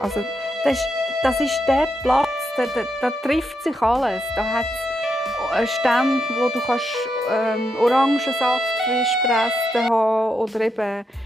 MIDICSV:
0, 0, Header, 1, 2, 480
1, 0, Start_track
1, 0, Tempo, 963082
1, 42, Time_signature, 4, 2, 24, 8
1, 1003, Tempo, 1020408
1, 1963, Tempo, 966184
1, 2923, Tempo, 937500
1, 3883, Tempo, 913242
1, 4945, End_track
2, 0, Start_track
2, 0, Title_t, "Fiddle"
2, 0, Program_c, 0, 110
2, 0, Note_on_c, 0, 71, 60
2, 51, Note_on_c, 0, 76, 71
2, 59, Note_off_c, 0, 71, 0
2, 1021, Note_on_c, 0, 74, 57
2, 1028, Note_off_c, 0, 76, 0
2, 1740, Note_off_c, 0, 74, 0
2, 1970, Note_on_c, 0, 76, 73
2, 2450, Note_on_c, 0, 74, 68
2, 2457, Note_off_c, 0, 76, 0
2, 2697, Note_on_c, 0, 76, 75
2, 2704, Note_off_c, 0, 74, 0
2, 2925, Note_on_c, 0, 74, 76
2, 2933, Note_off_c, 0, 76, 0
2, 3412, Note_on_c, 0, 71, 81
2, 3420, Note_off_c, 0, 74, 0
2, 3664, Note_on_c, 0, 69, 77
2, 3672, Note_off_c, 0, 71, 0
2, 3893, Note_on_c, 0, 76, 91
2, 3901, Note_off_c, 0, 69, 0
2, 4372, Note_on_c, 0, 78, 93
2, 4380, Note_off_c, 0, 76, 0
2, 4614, Note_on_c, 0, 76, 92
2, 4622, Note_off_c, 0, 78, 0
2, 4849, Note_off_c, 0, 76, 0
2, 4856, Note_on_c, 0, 78, 99
2, 4945, Note_off_c, 0, 78, 0
2, 4945, End_track
0, 0, End_of_file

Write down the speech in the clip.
Also, das ist, das ist der Platz, da, da, da trifft sich alles. Da hat es Stände, wo du kannst, ähm, Orangensaft frisch presst haben oder eben